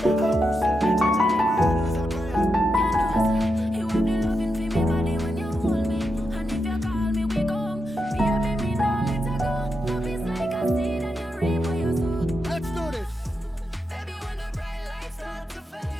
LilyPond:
<<
  \new Staff \with { instrumentName = "Felt piano" } { \time 4/4 \key a \major \tempo 4 = 75 << { d''16 e''16 fis''16 gis''16 a''16 cis'''16 b''16 a''16 gis''4 gis''16 a''16 b''16 gis''16 | a''2. r4 | r4 d''8. fis''16 ais''8. gis''8. fis''8~ | fis''8. e''16 d''2~ d''8 r8 | } \\ { <fis' a'>2 b'2 | <cis'' e''>2. r4 | r2 e''4. d''8~ | d''4 fis'2~ fis'8 r8 | } >> }
  \new Staff \with { instrumentName = "Felt piano" } { \clef bass \time 4/4 \key a \major d,4 <fis a d'>4 e,4 <fis gis e'>4 | a,4 <a cis' e'>4 e,4 <a cis' e'>4 | d,8 a,8 d4 cis,8 ais,8 cis4 | b,8 fis8 b4 e,8 b,8 e4 | }
>>